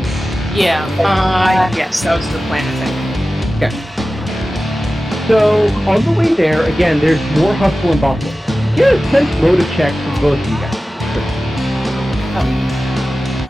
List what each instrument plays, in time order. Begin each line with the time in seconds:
0.03 picked electric bass D1, distorted electric guitar D2 A2 D3, kick, crash
0.32 kick, ride
0.59 picked electric bass F1, distorted electric guitar F2 C3 F3, snare, ride
0.87 picked electric bass G1, distorted electric guitar G2 D3 G3, ride
1.17 kick, ride
1.44 picked electric bass D1, distorted electric guitar D2 A2, ride
1.73 snare, ride
2.01 picked electric bass D1, distorted electric guitar D2 A2 D3, ride
2.16 kick
2.30 kick, ride
2.58 picked electric bass C2, distorted electric guitar C3 G3 C4, ride
2.86 snare, ride
3.14 picked electric bass G1, distorted electric guitar G2 D3 G3, kick, ride
3.42 picked electric bass D1, distorted electric guitar D2 A2, kick, ride
3.70 muted distorted electric guitar stroke, ride
3.98 picked electric bass D1, distorted electric guitar D2 A2, snare, ride
4.26 picked electric bass D1, distorted electric guitar D2 A2 D3, ride
4.41 kick
4.54 picked electric bass D1, distorted electric guitar D2 A2 D3, kick, ride
4.84 kick, ride
5.10 picked electric bass F1, distorted electric guitar F2 C3 F3, snare, ride
5.39 picked electric bass G1, distorted electric guitar G2 D3 G3, ride
5.68 kick, ride
5.96 picked electric bass D1, distorted electric guitar D2 A2, ride
6.24 snare, ride
6.52 picked electric bass D1, distorted electric guitar D2 A2 D3, ride
6.66 kick
6.80 kick, ride
7.08 picked electric bass C2, distorted electric guitar C3 G3 C4, ride
7.36 snare, ride
7.63 picked electric bass G1, distorted electric guitar G2 D3 G3, kick, ride
7.93 picked electric bass D1, distorted electric guitar D2 A2, kick, ride
8.20 muted picked electric bass stroke, muted distorted electric guitar stroke, ride
8.48 picked electric bass D1, distorted electric guitar D2 A2, snare, ride
8.76 picked electric bass D1, distorted electric guitar D2 A2 D3, ride
8.90 kick
9.03 picked electric bass D1, distorted electric guitar D2 A2 D3, kick, crash
9.32 kick, ride
9.59 picked electric bass F1, distorted electric guitar F2 C3 F3, snare, ride
9.87 picked electric bass G1, distorted electric guitar G2 D3 G3, ride
10.16 kick, ride
10.44 picked electric bass D1, distorted electric guitar D2 A2, ride
10.72 snare, ride
11.00 picked electric bass D1, distorted electric guitar D2 A2 D3, ride
11.15 kick
11.29 kick, ride
11.56 picked electric bass C2, distorted electric guitar C3 G3 C4, ride
11.85 snare, ride
12.13 picked electric bass G#1, distorted electric guitar G#2 D#3 G#3, kick, ride
12.41 picked electric bass C2, distorted electric guitar C3 G3 C4, kick, ride
12.69 picked electric bass C2, distorted electric guitar C3 G3 C4, ride
12.97 snare, ride
13.25 ride
13.40 kick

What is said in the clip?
Yeah. Uh, yes, that was the plan, I think. Okay. So on the way there, again, there's more hustle and bustle. Get a sense motive check from both of you guys, please. Okay.